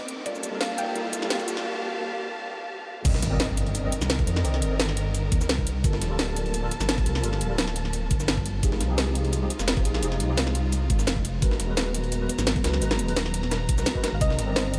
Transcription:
Already playing: C4 D#4 A#4 D6, riser
0.00 kick
0.08 closed hi-hat
0.25 G3 A#3 F4 G4 A4 A#4 D5 F5 A5, kick, closed hi-hat
0.35 shaker
0.43 closed hi-hat, shaker
0.51 G3 F4 A4 A#4
0.61 F5, snare, closed hi-hat
0.78 G5, closed hi-hat, shaker
0.95 G3 F4 A4 A#4, closed hi-hat
1.13 kick, closed hi-hat, shaker
1.20 G3 F4 A4 A#4, snare
1.30 snare, closed hi-hat
1.40 kick, shaker
1.48 closed hi-hat, shaker
1.57 snare
3.04 C2 D3 D#3 C4 A#4 D5 D#5, kick, closed hi-hat, crash, impact, shaker
3.14 snare
3.22 G1, snare, closed hi-hat
3.30 C4 A#4 D5 D#5
3.40 snare, closed hi-hat, shaker
3.57 closed hi-hat
3.67 closed hi-hat
3.75 closed hi-hat, shaker
3.83 C4 A#4 D5 D#5
3.92 closed hi-hat, shaker
4.01 C2, snare, shaker
4.10 snare, closed hi-hat, shaker
4.19 kick, closed hi-hat
4.26 F2 C4 A#4 D5 D#5, closed hi-hat
4.36 snare
4.44 C2 C4 A#4 D5 D#5, closed hi-hat, shaker
4.54 snare
4.62 G1, closed hi-hat
4.71 C4 A#4 D5 D#5
4.80 snare, closed hi-hat, shaker
4.89 snare
4.97 closed hi-hat
5.14 closed hi-hat, shaker
5.32 D#2, kick, closed hi-hat, shaker
5.41 snare, shaker
5.49 C2, snare, closed hi-hat, shaker
5.58 kick
5.67 closed hi-hat
5.83 G1 F3 G3 A#3 F4 A4 A#4 A5, kick, closed hi-hat, shaker
5.93 snare
6.02 D1, snare, closed hi-hat
6.09 G3 F4 A4 A#4
6.19 snare, closed hi-hat, shaker
6.36 closed hi-hat
6.46 closed hi-hat
6.54 closed hi-hat, shaker
6.62 G3 F4 A4 A#4
6.71 closed hi-hat, shaker
6.80 G1, snare, shaker
6.89 snare, closed hi-hat, shaker
6.98 kick, closed hi-hat
7.05 C2 G3 F4 A4 A#4, closed hi-hat
7.15 snare
7.23 G1 G3 F4 A4 A#4, closed hi-hat, shaker
7.33 snare
7.41 D1, closed hi-hat
7.49 G3 F4 A4 A#4
7.58 snare, closed hi-hat, shaker
7.68 snare
7.76 closed hi-hat
7.85 snare
7.93 closed hi-hat, shaker
8.11 G1, kick, closed hi-hat, shaker
8.20 snare, shaker
8.28 snare, closed hi-hat, shaker
8.37 kick
8.46 closed hi-hat
8.62 F1 F3 G#3 D#4 F4 G4 G#4, kick, closed hi-hat, shaker
8.72 snare
8.81 C2, snare, closed hi-hat
8.88 F3 D#4 G4 G#4
8.98 snare, closed hi-hat, shaker
9.15 closed hi-hat
9.25 closed hi-hat
9.33 closed hi-hat, shaker
9.41 F3 D#4 G4 G#4
9.50 closed hi-hat, shaker
9.59 F1, snare, shaker
9.68 snare, closed hi-hat, shaker
9.77 kick, closed hi-hat
9.84 A#1 F3 D#4 G4 G#4, closed hi-hat
9.94 snare
10.02 F1 F3 D#4 G4 G#4, closed hi-hat, shaker
10.12 snare
10.20 C2, closed hi-hat
10.28 F3 D#4 G4 G#4
10.37 snare, closed hi-hat, shaker
10.47 snare
10.55 closed hi-hat
10.72 closed hi-hat, shaker
10.90 G#1, kick, closed hi-hat, shaker
10.99 snare, shaker
11.07 F1, snare, closed hi-hat, shaker
11.17 kick
11.25 closed hi-hat
11.41 G#1 F#3 G#3 B3 F#4 A#4 B4 A#5, kick, closed hi-hat, shaker
11.51 snare
11.60 D#1, snare, closed hi-hat
11.67 G#3 F#4 A#4 B4
11.77 snare, closed hi-hat, shaker
11.94 closed hi-hat
12.04 closed hi-hat
12.12 closed hi-hat, shaker
12.20 G#3 F#4 A#4 B4
12.29 closed hi-hat, shaker
12.38 G#1, snare, shaker
12.47 snare, closed hi-hat, shaker
12.56 kick, closed hi-hat
12.63 C#2 G#3 F#4 A#4 B4, snare, closed hi-hat
12.73 snare
12.81 G#1 G#3 F#4 A#4 B4, closed hi-hat, shaker
12.91 snare, closed hi-hat
12.99 D#1, closed hi-hat, shaker
13.07 G#3 F#4 A#4 B4, closed hi-hat
13.16 snare, closed hi-hat, shaker
13.26 snare
13.34 closed hi-hat
13.43 snare
13.51 snare, closed hi-hat, shaker
13.69 B1, kick, closed hi-hat, shaker
13.77 G#3 F#4 A#4 B4, snare, shaker
13.86 snare, closed hi-hat, shaker
13.95 G#3 F#4 A#4 B4, kick
14.04 snare, closed hi-hat
14.13 G#1 F5
14.20 C2 D3 D#3 C4 A#4 D5 D#5, kick, closed hi-hat, shaker
14.30 snare
14.39 G1, snare, closed hi-hat
14.46 C4 A#4 D5 D#5
14.56 C5, snare, closed hi-hat, shaker
14.74 closed hi-hat

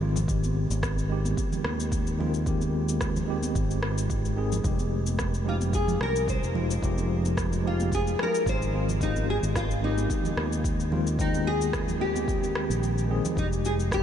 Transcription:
Already playing: G#1
0.00 D#3 G#3 C4 F4
0.16 low conga, cabasa
0.27 D#3 G#3 C4 G4, kick, cabasa
0.44 high conga, cabasa
0.70 G#1, high conga, cabasa
0.83 kick, cross-stick, cabasa
0.98 cabasa
1.08 D#3 G#3 C4 G4
1.25 high conga, cabasa
1.37 kick, cabasa
1.52 low conga, cabasa
1.65 D#2, cross-stick, high conga
1.80 cabasa
1.92 kick, cabasa
2.07 cabasa
2.18 D#3 G#3 C4 F4, low conga
2.34 cabasa
2.44 D#3 G#3 C4 G4, kick, cabasa
2.61 high conga, cabasa
2.89 high conga, cabasa
3.01 kick, cross-stick, cabasa
3.16 low conga, cabasa
3.26 D#3 G#3 C4 G4
3.43 high conga, cabasa
3.55 G#1, kick, cabasa
3.71 cabasa
3.83 cross-stick
3.98 cabasa
4.10 kick, cabasa
4.25 cabasa
4.36 D#3 G#3 C4 G#4
4.52 low conga, cabasa
4.63 F1 F3 G#3 D#4 G4, kick, cabasa
4.79 high conga, cabasa
5.07 high conga, cabasa
5.19 kick, cross-stick, cabasa
5.34 cabasa
5.44 F3 G#3 D#4
5.48 F4 G4
5.61 high conga, cabasa
5.73 G#4, kick, cabasa
5.88 low conga, cabasa
6.01 C2 A#4, cross-stick, high conga
6.16 cabasa
6.28 C5, kick, cabasa
6.43 F1, cabasa
6.54 F3 G#3 D#4 F4, low conga
6.71 cabasa
6.81 F1 F3 G#3 D#4 G4, kick, cabasa
6.96 high conga, cabasa
7.24 high conga, cabasa
7.37 kick, cross-stick, cabasa
7.52 low conga, cabasa
7.63 F3 G#3 D#4 G4
7.67 F4
7.80 high conga, cabasa
7.92 G#4, kick, cabasa
8.07 cabasa
8.19 A#4, cross-stick
8.35 cabasa
8.46 G#1 C5, kick, cabasa
8.62 cabasa
8.72 D#3 G#3 C4 F4
8.89 low conga, cabasa
8.99 D#3 G#3 C4 D#4 G4, kick, cabasa
9.15 high conga, cabasa
9.30 G#4
9.43 G#1, high conga, cabasa
9.55 F4, kick, cross-stick, cabasa
9.71 cabasa
9.81 D#3 G#3 C4 D#4 G4
9.98 high conga, cabasa
10.10 kick, cabasa
10.25 low conga, cabasa
10.37 D#2, cross-stick, high conga
10.53 cabasa
10.64 kick, cabasa
10.80 cabasa
10.91 D#3 G#3 C4 F4, low conga
11.07 cabasa
11.17 D#3 G#3 C4 D#4 G5, kick, cabasa
11.34 high conga, cabasa
11.47 G#4
11.61 high conga, cabasa
11.73 kick, cross-stick, cabasa
11.88 low conga, cabasa
11.99 D#3 G#3 C4 G4
12.15 high conga, cabasa
12.28 kick, cabasa
12.44 cabasa
12.55 cross-stick
12.70 A#1, cabasa
12.83 cabasa
12.98 cabasa
13.09 D#3 G#3 C4 G#4
13.25 low conga, cabasa
13.35 F1 F3 G#3 D#4 G4, kick, cabasa
13.53 cabasa
13.65 G#4, cabasa
13.80 cabasa
13.91 G4, kick, cross-stick, cabasa

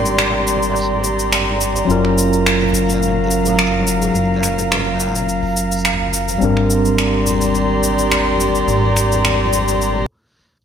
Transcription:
Already playing: G#1 G3 C4 D4 G4 A#4 D5 A#5 C6
0.06 cabasa
0.19 finger snap, cabasa
0.47 cabasa
0.63 cabasa
0.76 cabasa
1.04 cabasa
1.19 cabasa
1.32 finger snap, cabasa
1.61 cabasa
1.76 cabasa
1.85 F#1 F#3 C#4 F5
1.89 F#3 F4 A#4, cabasa
2.05 finger snap
2.18 cabasa
2.33 cabasa
2.46 finger snap, cabasa
2.74 cabasa
2.90 cabasa
3.03 cabasa
3.31 cabasa
3.46 cabasa
3.59 finger snap, cabasa
3.87 cabasa
4.02 cabasa
4.15 F#1, cabasa
4.43 finger snap, cabasa
4.59 cabasa
4.72 finger snap, cabasa
5.00 cabasa
5.15 cabasa
5.29 cabasa
5.57 cabasa
5.72 cabasa
5.85 finger snap, cabasa
6.13 cabasa
6.28 cabasa
6.38 G#1 G3 C4 G4 D5 A#5 C6, cabasa
6.42 D4 A#4
6.57 finger snap
6.70 cabasa
6.85 cabasa
6.98 finger snap, cabasa
7.27 cabasa
7.41 cabasa
7.55 cabasa
7.83 cabasa
7.99 cabasa
8.12 finger snap, cabasa
8.40 cabasa
8.55 cabasa
8.68 G#1, cabasa
8.97 finger snap, cabasa
9.12 cabasa
9.25 finger snap, cabasa
9.53 cabasa
9.68 cabasa
9.82 cabasa

